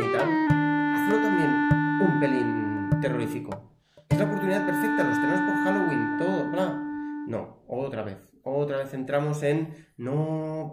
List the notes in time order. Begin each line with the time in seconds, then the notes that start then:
0.02 G4
0.17 D#4, darbuka tek
0.35 darbuka ka
0.47 D4, darbuka dum
0.80 darbuka ka
1.11 darbuka tek
1.57 darbuka ka
1.71 darbuka dum
1.87 darbuka ka
2.01 darbuka ka
2.31 darbuka ka
2.77 darbuka ka
2.92 darbuka dum
3.23 darbuka ka
3.52 darbuka tek
3.97 darbuka ka
4.11 D4, darbuka dum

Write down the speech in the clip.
y tal, hazlo también un pelín terrorífico. Es la oportunidad perfecta, los estrenas por Halloween, todo, bla. No, otra vez. Otra vez entramos en no,